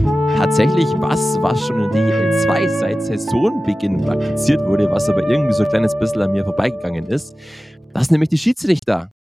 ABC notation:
X:1
M:6/8
L:1/8
Q:3/8=53
K:D
V:1 name="Flugelhorn"
A3 A2 B | c4 z2 | d6- | d6 |]
V:2 name="Felt piano"
z6 | z4 a e | z6 | z6 |]
V:3 name="Felt piano"
D, A, F A,3 | A,, E, C E3 | [D,,A,,D,A,FA]6- | [D,,A,,D,A,FA]6 |]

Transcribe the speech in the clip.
Tatsächlich was, was schon in DEL 2 seit Saisonbeginn praktiziert wurde, was aber irgendwie so ein kleines bisschen an mir vorbeigegangen ist, dass nämlich die Schiedsrichter